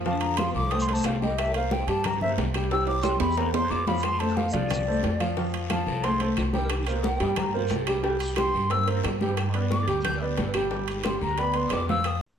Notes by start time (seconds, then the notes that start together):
Already playing: F2
0.05 F3 F4 F5 A5, high bongo, high conga, long guiro
0.21 A#5, high conga, high timbale
0.37 F3 F4 F5 C6, high bongo, high conga, high timbale, short guiro, claves
0.54 C2 D6, high bongo, high conga, short guiro
0.71 A3 A4 C5 D#6, high bongo, high conga, high timbale, long guiro
0.82 C6
0.89 A3 A4 C5, high bongo, high conga, high timbale
0.94 A5
1.04 C2 F5, high bongo, low bongo, high conga, high timbale, low timbale, short guiro, claves
1.22 G3 G4 D#5 G5, high bongo, high conga, short guiro
1.38 E5, high bongo, high conga, high timbale, long guiro, claves
1.54 A#3 A#4 C5 F5, high bongo, high conga, high timbale
1.71 G5, high bongo, high conga, short guiro
1.87 G2 G3 G4 G5 A5, high timbale, short guiro
2.04 A#5, high bongo, high conga, low conga, high timbale, long guiro, claves
2.21 A#3 A#4 C5 E5, high bongo, high conga, low conga
2.37 C2, high bongo, low bongo, high conga, high timbale, low timbale, short guiro
2.54 G3 G4 G5, high bongo, high conga, high timbale, short guiro, claves
2.71 G3 G4 G5 E6, high bongo, high conga, high timbale, long guiro
2.87 D6, high conga, high timbale
3.03 G3 G4 G5 C6, high bongo, high conga, high timbale, short guiro, claves
3.20 E2 B5, high bongo, high conga, low timbale, short guiro
3.37 A#3 A#4 C5 A#5, high bongo, high conga, low timbale, long guiro
3.54 A#3 A#4 C5 C6, high bongo, high conga, low timbale
3.70 F2 D6, low bongo, high conga, low timbale, short guiro, claves
3.87 F3 F4 F5 B5, low bongo, high conga, low timbale, short guiro
4.03 C6, high bongo, high conga, high timbale, long guiro, claves
4.19 A3 A4 C5 A5, high bongo, high conga, high timbale
4.37 F5, high bongo, high conga, short guiro
4.53 C2 F3 F4 D5 F5, high timbale, short guiro
4.70 high bongo, high conga, low conga, high timbale, long guiro, claves
4.87 A3 A4 C5, high bongo, high conga
5.03 F2, high bongo, low bongo, high conga, high timbale, short guiro
5.20 F3 F4 F5, high bongo, high conga, high timbale, short guiro, claves
5.37 F3 F4 F5, high bongo, high conga, long guiro
5.53 high conga, high timbale
5.70 F3 F4 F5 A5, high bongo, high conga, high timbale, short guiro, claves
5.86 C2, high bongo, high conga, short guiro
6.03 A3 A4 C5 C6, high bongo, high conga, high timbale, long guiro
6.20 A3 A4 C5, high bongo, high conga, high timbale
6.37 C2, high bongo, low bongo, high conga, high timbale, short guiro, claves
6.53 G3 G4 G5, high bongo, high conga, short guiro
6.70 high bongo, high conga, high timbale, long guiro, claves
6.87 A#3 A#4 C5, high bongo, high conga, high timbale
7.03 G5, high bongo, high conga, short guiro
7.20 G2 G3 G4 G5, high timbale, short guiro
7.36 A#5, high bongo, high conga, low conga, high timbale, long guiro, claves
7.54 A#3 A#4 C5, high bongo, high conga
7.70 C2, high bongo, low bongo, high conga, high timbale, short guiro
7.87 G3 G4 G5, high bongo, high conga, high timbale, short guiro, claves
8.03 G3 G4 G5, high bongo, high conga, long guiro
8.20 high conga, high timbale
8.36 G3 G4 G5 C6, high bongo, high conga, high timbale, short guiro, claves
8.54 G2, high bongo, high conga, short guiro
8.70 A#3 A#4 C5 E6, high bongo, high conga, high timbale, long guiro
8.87 A#3 A#4 C5, high bongo, high conga, high timbale
9.03 G2, high bongo, low bongo, high conga, high timbale, low timbale, short guiro, claves
9.20 G3 G4 G5, high bongo, high conga, short guiro
9.37 high bongo, high conga, high timbale, long guiro, claves
9.54 B3 B4 D5, high bongo, high conga, high timbale
9.70 D6, high bongo, high conga, short guiro
9.87 D2 G3 G4 G5, high timbale, short guiro
10.04 G6, high bongo, high conga, low conga, high timbale, long guiro, claves
10.21 B3 B4 D5, high bongo, high conga
10.37 G1, high bongo, low bongo, high conga, high timbale, short guiro
10.54 G3 G4 G5, high bongo, high conga, high timbale, short guiro, claves
10.71 G3 G4 G5, high bongo, high conga, long guiro
10.88 high conga, high timbale
11.04 G3 G4 G5 C6, high bongo, high conga, high timbale, short guiro, claves
11.21 D2 A#5, high bongo, high conga, short guiro
11.38 B3 B4 D5 B5, high bongo, high conga, high timbale, long guiro
11.54 B3 B4 D5 C6, high bongo, high conga, high timbale
11.70 F2 D6, high bongo, low bongo, high conga, high timbale, low timbale, short guiro, claves
11.89 F3 F4 F5 E6, high bongo, high conga, short guiro
12.04 D#6, high bongo, high conga, high timbale, long guiro, claves